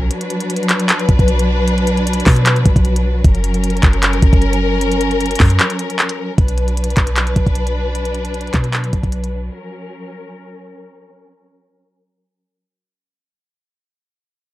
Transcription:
Already playing: F#3
0.11 D4 B4, closed hi-hat
0.21 closed hi-hat
0.30 closed hi-hat
0.40 closed hi-hat
0.50 closed hi-hat
0.56 closed hi-hat
0.63 closed hi-hat
0.69 clap, closed hi-hat
0.80 closed hi-hat
0.89 clap, closed hi-hat
0.99 closed hi-hat
1.09 B1, kick, closed hi-hat
1.19 B1, kick, closed hi-hat
1.28 closed hi-hat
1.39 closed hi-hat
1.68 closed hi-hat
1.78 closed hi-hat
1.87 closed hi-hat
1.97 closed hi-hat
2.07 closed hi-hat
2.13 closed hi-hat
2.20 closed hi-hat
2.26 B2, kick, clap, open hi-hat
2.36 closed hi-hat
2.46 clap, closed hi-hat
2.56 closed hi-hat
2.66 B1, kick, closed hi-hat
2.76 B1, kick, closed hi-hat
2.85 closed hi-hat
2.96 closed hi-hat
3.24 F#1 C#4 A#4, kick, closed hi-hat
3.35 closed hi-hat
3.44 closed hi-hat
3.54 closed hi-hat
3.64 closed hi-hat
3.70 closed hi-hat
3.77 closed hi-hat
3.83 F#1, kick, clap, closed hi-hat
3.93 closed hi-hat
4.03 clap, closed hi-hat
4.13 closed hi-hat
4.22 F#1, kick, closed hi-hat
4.33 F#1, kick, closed hi-hat
4.42 closed hi-hat
4.53 closed hi-hat
4.81 closed hi-hat
4.92 closed hi-hat
5.01 closed hi-hat
5.11 closed hi-hat
5.21 closed hi-hat
5.26 closed hi-hat
5.31 closed hi-hat
5.36 closed hi-hat
5.40 F#2, kick, clap, open hi-hat
5.50 closed hi-hat
5.59 clap, closed hi-hat
5.70 closed hi-hat
5.79 closed hi-hat
5.90 closed hi-hat
5.99 clap, closed hi-hat
6.09 closed hi-hat
6.38 B1 F#3 D4 B4, kick, closed hi-hat
6.48 closed hi-hat
6.58 closed hi-hat
6.68 closed hi-hat
6.77 closed hi-hat
6.84 closed hi-hat
6.90 closed hi-hat
6.97 B1, kick, clap, closed hi-hat
7.07 closed hi-hat
7.16 clap, closed hi-hat
7.27 closed hi-hat
7.36 B1, kick, closed hi-hat
7.47 B1, kick, closed hi-hat
7.55 closed hi-hat
7.67 closed hi-hat
7.95 closed hi-hat
8.05 closed hi-hat
8.15 closed hi-hat
8.25 closed hi-hat
8.34 closed hi-hat
8.41 closed hi-hat
8.47 closed hi-hat
8.54 B2, kick, clap, closed hi-hat
8.64 closed hi-hat
8.73 clap, closed hi-hat
8.84 closed hi-hat
8.93 B1, kick, closed hi-hat
9.03 B1, kick, closed hi-hat
9.12 closed hi-hat
9.24 closed hi-hat
9.52 C#4 A#4

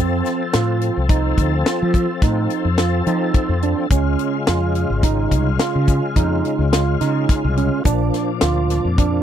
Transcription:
Already playing: F2 F3 C4
0.00 A4
0.25 snare, closed hi-hat, shaker
0.53 A2 F4, snare, closed hi-hat
0.81 closed hi-hat
0.97 C2
1.09 D#4, kick, closed hi-hat, shaker
1.38 D2, kick, closed hi-hat, shaker
1.66 F4, snare, closed hi-hat, shaker
1.82 F3
1.94 kick, closed hi-hat, shaker
2.22 A2 D#4, kick, snare, closed hi-hat
2.50 closed hi-hat
2.65 F2
2.78 F4, snare, closed hi-hat
3.06 F3 D#4, closed hi-hat, shaker
3.34 kick, closed hi-hat
3.49 F2
3.62 D4, closed hi-hat
3.89 C#2 C#3 G#3 C#4 F4, kick, closed hi-hat, shaker
4.19 closed hi-hat, shaker
4.47 F2 F4, snare, closed hi-hat
4.75 closed hi-hat
4.90 G#1
5.03 D#4, kick, closed hi-hat, shaker
5.31 C2, kick, closed hi-hat, shaker
5.59 F4, snare, closed hi-hat, shaker
5.75 C#3
5.88 kick, closed hi-hat, shaker
6.16 F2 D#4, kick, closed hi-hat
6.45 closed hi-hat
6.58 C#2
6.72 F4, snare, closed hi-hat
7.01 C#3 D#4, snare, closed hi-hat, shaker
7.29 kick, snare, closed hi-hat
7.44 C2
7.57 C#4, closed hi-hat
7.84 A#1 A#2 F3 D4, kick, closed hi-hat, shaker
8.14 snare, closed hi-hat, shaker
8.41 D2 F4, snare, closed hi-hat
8.70 snare, closed hi-hat
8.85 F2
8.98 D4, kick, closed hi-hat, shaker

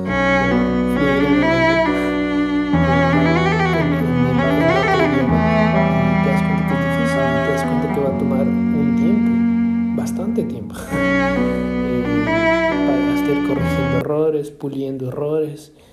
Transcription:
0.07 B1 C#4
0.51 B3 F#4 B4 D5
0.96 C#4
1.20 D4
1.42 E4
1.86 D4 F#4 B4 D5
2.73 E2 C#4
3.13 D4 G4 B4 E5
3.25 E4
3.37 F#4
3.46 G4
3.52 A4
3.59 G4
3.65 F#4
3.73 E4
3.82 D4
3.92 C#4
4.00 B3
4.38 C#4
4.43 G4 B4 E5
4.50 D4
4.61 E4
4.71 F#4
4.76 G4
4.83 A4
4.88 G4
4.93 F#4
5.00 E4
5.06 D4
5.14 C#4
5.21 B3
5.28 E2 A3
5.73 G3 G4 C#5 E5
6.70 C#4
7.15 G4 C#5 E5
7.63 B3
7.89 G3
8.06 F#2 F#4 C#5
8.12 A#3
10.90 B1 C#4
11.36 B3 F#4 B4 D5
12.05 D4
12.27 E4
12.71 D4 F#4 B4 D5
13.59 E2 C#4

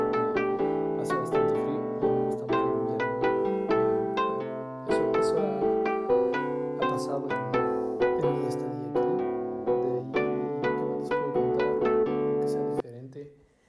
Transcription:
Already playing: B2 A3 D4 G4 A4 B4 D5
0.13 A4
0.34 A3 D4 G4
0.58 E3 A3 D4 G4
1.10 F#4
1.31 A3 D4 G4 A4
1.55 B2
2.02 A3 D4 G4
2.49 C3 A3 E4 G4 C5
3.00 B4
3.21 A3 E4 G4 B4
3.45 G3
3.68 A3 E4 G4 A4
4.17 C5
4.40 C3
4.88 A3 E4 G4 B4
5.14 A4
5.37 G3
5.61 A3 E4 G4
5.86 G4
6.09 C4 F#4 B4
6.33 D3 B4
6.82 C4 F#4 C5
7.29 A2 B4
7.53 C4 F#4 A4 B4
8.00 C4 F#4 B4
8.23 D3 C4 F#4 B4
8.95 C4 F#4 B4
9.19 A2
9.66 C4 F#4 B4
10.14 D3 A3 B3 F#4 D5
10.62 A3 B3 F#4 B4
11.11 D3 B4
11.34 A3 B3 F#4
11.59 B4
11.81 A3 B3 F#4 A4
12.06 D3 A3 B3 F#4
12.77 A3

